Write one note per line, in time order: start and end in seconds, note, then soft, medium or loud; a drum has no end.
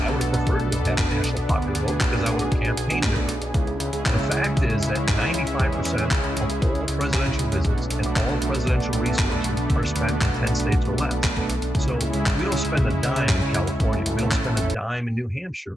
0.00 0.18 B2 medium
0.00 0.18 A3 medium
0.00 0.18 B3 medium
0.00 3.50 B3 medium
0.00 0.18 D4 medium
0.00 3.50 D4 medium
0.00 0.18 F#4 loud
0.00 1.47 A4 medium
0.08 0.19 B1 medium
0.08 closed hi-hat soft
0.21 0.32 B1 medium
0.21 0.69 B2 medium
0.21 0.69 A3 medium
0.21 0.69 B3 medium
0.21 0.69 D4 medium
0.21 0.69 F#4 loud
0.21 closed hi-hat loud
0.34 0.44 B1 medium
0.34 closed hi-hat medium
0.47 0.57 B1 loud
0.47 kick loud
0.47 closed hi-hat medium
0.60 0.70 B1 medium
0.60 closed hi-hat soft
0.72 0.83 B1 medium
0.72 closed hi-hat medium
0.85 0.96 B1 medium
0.85 1.08 B2 medium
0.85 1.08 A3 medium
0.85 1.08 B3 medium
0.85 1.08 D4 medium
0.85 1.08 F#4 medium
0.85 closed hi-hat medium
0.98 1.09 F#1 loud
0.98 kick loud
0.98 clap loud
0.98 closed hi-hat medium
1.11 1.21 B1 medium
1.11 1.29 B2 loud
1.11 1.29 A3 medium
1.11 1.29 B3 medium
1.11 1.29 D4 medium
1.11 1.29 A4 loud
1.11 closed hi-hat soft
1.23 1.34 B1 loud
1.23 closed hi-hat loud
1.36 1.47 B1 medium
1.36 closed hi-hat medium
1.49 1.60 D2 loud
1.49 1.67 B2 medium
1.49 1.67 A3 medium
1.49 1.67 B3 medium
1.49 1.67 D4 medium
1.49 1.67 F#4 medium
1.49 3.52 G#4 medium
1.49 kick loud
1.49 closed hi-hat medium
1.62 1.72 D2 medium
1.62 closed hi-hat soft
1.75 1.85 D2 loud
1.75 closed hi-hat loud
1.87 1.98 D2 medium
1.87 2.23 B2 medium
1.87 2.23 A3 medium
1.87 2.23 B3 medium
1.87 2.23 D4 medium
1.87 2.23 F#4 loud
1.87 closed hi-hat medium
2.00 2.11 B1 loud
2.00 kick loud
2.00 clap loud
2.00 closed hi-hat medium
2.13 2.24 B1 medium
2.13 closed hi-hat soft
2.26 2.37 B1 loud
2.26 2.74 B2 medium
2.26 2.74 A3 medium
2.26 2.74 B3 medium
2.26 2.74 D4 medium
2.26 2.74 F#4 loud
2.26 closed hi-hat loud
2.39 2.49 B1 medium
2.39 closed hi-hat medium
2.52 2.62 B1 loud
2.52 kick loud
2.52 closed hi-hat medium
2.65 2.75 B1 medium
2.65 closed hi-hat soft
2.77 2.88 B1 loud
2.77 closed hi-hat loud
2.90 3.01 B1 medium
2.90 3.13 B2 medium
2.90 3.13 A3 medium
2.90 3.13 B3 medium
2.90 3.13 D4 medium
2.90 3.13 F#4 medium
2.90 closed hi-hat medium
3.03 3.14 B1 loud
3.03 kick loud
3.03 clap loud
3.03 closed hi-hat medium
3.16 3.26 B1 medium
3.16 3.34 B2 loud
3.16 3.34 A3 medium
3.16 3.34 B3 medium
3.16 3.34 D4 medium
3.16 3.34 A4 loud
3.16 kick medium
3.16 closed hi-hat soft
3.29 3.39 B1 loud
3.29 closed hi-hat loud
3.41 3.52 B1 medium
3.41 closed hi-hat medium
3.54 3.65 C#2 loud
3.54 3.72 C#3 medium
3.54 3.72 G#3 medium
3.54 7.61 G#3 medium
3.54 3.72 C#4 medium
3.54 7.61 C#4 medium
3.54 3.72 E4 medium
3.54 7.61 E4 medium
3.54 3.72 G#4 medium
3.54 kick loud
3.54 closed hi-hat medium
3.67 3.78 C#2 medium
3.67 closed hi-hat soft
3.80 3.90 C#2 medium
3.80 closed hi-hat medium
3.93 4.03 C#2 medium
3.93 4.28 C#3 medium
3.93 4.28 G#3 medium
3.93 4.28 C#4 medium
3.93 4.28 E4 medium
3.93 4.28 G#4 loud
3.93 closed hi-hat medium
4.06 4.16 G#1 loud
4.06 kick loud
4.06 clap loud
4.06 closed hi-hat medium
4.18 4.29 C#2 medium
4.18 closed hi-hat soft
4.31 4.42 C#2 medium
4.31 4.79 C#3 medium
4.31 4.79 G#3 medium
4.31 4.79 C#4 medium
4.31 4.79 E4 medium
4.31 4.79 G#4 loud
4.31 closed hi-hat loud
4.44 4.55 C#2 medium
4.44 closed hi-hat medium
4.57 4.68 C#2 loud
4.57 kick loud
4.57 closed hi-hat medium
4.70 4.80 C#2 medium
4.70 closed hi-hat soft
4.82 4.93 C#2 medium
4.82 closed hi-hat loud
4.95 5.06 C#2 medium
4.95 5.18 C#3 medium
4.95 5.18 G#3 medium
4.95 5.18 C#4 medium
4.95 5.18 E4 medium
4.95 5.18 G#4 medium
4.95 closed hi-hat medium
5.08 5.19 G#1 loud
5.08 kick loud
5.08 clap loud
5.08 closed hi-hat medium
5.21 5.32 C#2 medium
5.21 5.39 C#3 loud
5.21 5.39 G#3 medium
5.21 5.39 C#4 medium
5.21 5.39 E4 loud
5.21 5.39 C#5 loud
5.21 closed hi-hat soft
5.34 5.44 C#2 loud
5.34 closed hi-hat medium
5.47 5.57 C#2 medium
5.47 closed hi-hat medium
5.59 5.70 E2 loud
5.59 5.78 C#3 medium
5.59 5.78 G#3 medium
5.59 5.78 C#4 medium
5.59 5.78 E4 medium
5.59 5.78 G#4 medium
5.59 kick loud
5.59 closed hi-hat medium
5.72 5.83 E2 medium
5.72 closed hi-hat soft
5.85 5.96 E2 medium
5.85 closed hi-hat medium
5.98 6.09 E2 medium
5.98 6.33 C#3 medium
5.98 6.33 G#3 medium
5.98 6.33 C#4 medium
5.98 6.33 E4 medium
5.98 6.33 G#4 medium
5.98 closed hi-hat medium
6.11 6.21 C#2 loud
6.11 kick loud
6.11 clap loud
6.11 closed hi-hat medium
6.24 6.34 C#2 medium
6.24 closed hi-hat soft
6.36 6.47 C#2 loud
6.36 6.85 C#3 loud
6.36 6.85 G#3 medium
6.36 6.85 C#4 medium
6.36 6.85 E4 medium
6.36 6.85 G#4 loud
6.36 closed hi-hat medium
6.49 6.60 C#2 medium
6.49 closed hi-hat medium
6.62 6.73 C#2 loud
6.62 kick loud
6.62 closed hi-hat medium
6.75 6.85 C#2 medium
6.75 closed hi-hat soft
6.88 6.98 C#2 medium
6.88 closed hi-hat medium
7.00 7.11 C#2 medium
7.00 closed hi-hat medium
7.13 7.24 C#2 loud
7.13 7.62 C#3 medium
7.13 7.62 G#3 medium
7.13 7.62 C#4 medium
7.13 7.62 E4 medium
7.13 7.61 G#4 medium
7.13 kick loud
7.13 clap loud
7.13 closed hi-hat medium
7.26 7.37 C#2 medium
7.26 kick medium
7.26 closed hi-hat soft
7.39 7.49 C#2 loud
7.39 closed hi-hat medium
7.52 7.62 C#2 medium
7.52 closed hi-hat soft
7.64 7.75 B1 loud
7.64 7.83 B2 medium
7.64 11.71 A3 medium
7.64 7.83 A3 medium
7.64 11.71 B3 medium
7.64 7.83 B3 medium
7.64 7.83 D4 medium
7.64 11.71 D4 medium
7.64 7.83 F#4 medium
7.64 kick loud
7.64 closed hi-hat soft
7.77 7.88 B1 medium
7.77 closed hi-hat soft
7.90 8.01 B1 medium
7.90 closed hi-hat medium
8.03 8.14 B1 medium
8.03 8.38 B2 medium
8.03 8.38 A3 medium
8.03 8.38 B3 medium
8.03 8.38 D4 medium
8.03 8.38 F#4 medium
8.03 closed hi-hat medium
8.16 8.26 F#1 loud
8.16 kick loud
8.16 clap loud
8.16 closed hi-hat medium
8.29 8.39 B1 medium
8.29 closed hi-hat soft
8.41 8.52 B1 medium
8.41 8.90 B2 medium
8.41 8.90 A3 medium
8.41 8.90 B3 medium
8.41 8.90 D4 medium
8.41 8.90 F#4 loud
8.41 closed hi-hat medium
8.54 8.65 B1 medium
8.54 closed hi-hat medium
8.67 8.78 B1 loud
8.67 kick loud
8.67 closed hi-hat medium
8.79 8.90 B1 medium
8.79 closed hi-hat soft
8.92 9.03 B1 loud
8.92 closed hi-hat medium
9.05 9.16 B1 medium
9.05 9.28 B2 medium
9.05 9.28 A3 medium
9.05 9.28 B3 medium
9.05 9.28 D4 medium
9.05 9.28 F#4 medium
9.05 closed hi-hat medium
9.18 9.29 F#1 loud
9.18 kick loud
9.18 clap loud
9.18 closed hi-hat medium
9.31 9.42 B1 medium
9.31 9.49 B2 loud
9.31 9.49 A3 loud
9.31 9.49 B3 medium
9.31 9.49 D4 medium
9.31 9.49 A4 loud
9.31 closed hi-hat soft
9.44 9.55 B1 loud
9.44 closed hi-hat medium
9.57 9.67 B1 medium
9.57 closed hi-hat soft
9.70 9.80 D2 loud
9.70 9.88 B2 medium
9.70 9.88 A3 medium
9.70 9.88 B3 medium
9.70 9.88 D4 medium
9.70 9.88 F#4 medium
9.70 kick loud
9.70 closed hi-hat medium
9.82 9.93 D2 medium
9.82 closed hi-hat soft
9.95 10.06 D2 loud
9.95 closed hi-hat medium
10.08 10.19 D2 medium
10.08 10.44 B2 medium
10.08 10.44 A3 medium
10.08 10.44 B3 medium
10.08 10.44 D4 medium
10.08 10.44 F#4 medium
10.08 closed hi-hat medium
10.21 10.32 B1 loud
10.21 kick loud
10.21 clap loud
10.21 closed hi-hat medium
10.34 10.44 B1 medium
10.34 closed hi-hat soft
10.46 10.57 B1 loud
10.46 10.95 B2 medium
10.46 10.95 A3 medium
10.46 10.95 B3 medium
10.46 10.95 D4 medium
10.46 10.95 F#4 loud
10.46 closed hi-hat medium
10.59 10.70 B1 medium
10.59 closed hi-hat medium
10.72 10.83 B1 loud
10.72 kick loud
10.72 closed hi-hat medium
10.85 10.96 B1 medium
10.85 closed hi-hat soft
10.98 11.08 B1 medium
10.98 closed hi-hat medium
11.10 11.21 B1 medium
11.10 11.33 B2 medium
11.10 11.33 A3 medium
11.10 11.33 B3 medium
11.10 11.33 D4 medium
11.10 11.33 F#4 medium
11.10 closed hi-hat medium
11.24 11.34 B1 loud
11.24 kick loud
11.24 clap loud
11.24 closed hi-hat medium
11.36 11.47 B1 medium
11.36 11.54 B2 loud
11.36 11.54 A3 loud
11.36 11.54 B3 loud
11.36 11.54 D4 medium
11.36 11.54 A4 loud
11.36 kick medium
11.36 closed hi-hat soft
11.49 11.60 B1 loud
11.49 closed hi-hat medium
11.62 11.72 B1 medium
11.62 closed hi-hat soft
11.75 11.85 C#2 loud
11.75 11.93 C#3 medium
11.75 11.93 G#3 medium
11.75 13.78 G#3 medium
11.75 11.93 C#4 medium
11.75 14.74 C#4 medium
11.75 11.93 E4 medium
11.75 14.74 E4 medium
11.75 11.93 G#4 medium
11.75 kick loud
11.75 closed hi-hat medium
11.88 11.98 C#2 medium
11.88 closed hi-hat soft
12.01 12.11 C#2 loud
12.01 closed hi-hat medium
12.13 12.24 C#2 medium
12.13 12.49 C#3 medium
12.13 12.49 G#3 medium
12.13 12.49 C#4 medium
12.13 12.49 E4 medium
12.13 12.49 G#4 medium
12.13 closed hi-hat soft
12.26 12.37 G#1 loud
12.26 kick loud
12.26 clap loud
12.26 closed hi-hat medium
12.39 12.49 C#2 medium
12.39 closed hi-hat soft
12.52 12.62 C#2 loud
12.52 13.00 C#3 medium
12.52 13.00 G#3 medium
12.52 13.00 C#4 medium
12.52 13.00 E4 medium
12.52 13.00 G#4 loud
12.52 closed hi-hat medium
12.65 12.75 C#2 medium
12.65 closed hi-hat medium
12.77 12.88 C#2 loud
12.77 kick loud
12.77 closed hi-hat medium
12.90 13.01 C#2 medium
12.90 closed hi-hat soft
13.03 13.14 C#2 medium
13.03 closed hi-hat medium
13.16 13.26 C#2 medium
13.16 13.38 C#3 medium
13.16 13.38 G#3 medium
13.16 13.38 C#4 medium
13.16 13.38 E4 medium
13.16 13.38 G#4 medium
13.16 closed hi-hat medium
13.29 13.39 G#1 loud
13.29 kick loud
13.29 clap loud
13.29 closed hi-hat medium
13.41 13.52 C#2 medium
13.41 13.60 C#3 loud
13.41 13.60 G#3 loud
13.41 13.60 C#4 medium
13.41 13.60 E4 medium
13.41 13.60 C#5 loud
13.41 closed hi-hat soft
13.54 13.65 C#2 loud
13.54 closed hi-hat medium
13.67 13.78 C#2 medium
13.67 closed hi-hat soft
13.80 13.91 A1 loud
13.80 13.98 A2 medium
13.80 13.98 A3 medium
13.80 14.74 A3 medium
13.80 13.98 C#4 medium
13.80 13.98 E4 medium
13.80 13.98 A4 medium
13.80 kick loud
13.80 closed hi-hat medium
13.93 14.03 C#2 medium
13.93 closed hi-hat soft
14.05 14.16 C#2 medium
14.05 closed hi-hat loud
14.18 14.29 C#2 medium
14.18 14.54 A2 medium
14.18 14.54 A3 medium
14.18 14.54 C#4 medium
14.18 14.54 E4 medium
14.18 14.54 A4 medium
14.18 closed hi-hat medium
14.31 14.42 A1 loud
14.31 kick loud
14.31 clap loud
14.31 closed hi-hat medium
14.44 14.55 A1 medium
14.44 closed hi-hat soft
14.57 14.67 A1 loud
14.57 14.74 A2 medium
14.57 14.74 A3 medium
14.57 14.74 C#4 medium
14.57 14.74 E4 medium
14.57 14.74 A4 loud
14.57 closed hi-hat loud
14.70 14.74 A1 medium
14.70 closed hi-hat medium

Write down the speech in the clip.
I would have preferred to have had a national popular vote because I would have campaigned differently. The fact is that 95% of all presidential visits and all presidential resources are spent in 10 states or less. So we don't spend a dime in California. We don't spend a dime in New Hampshire.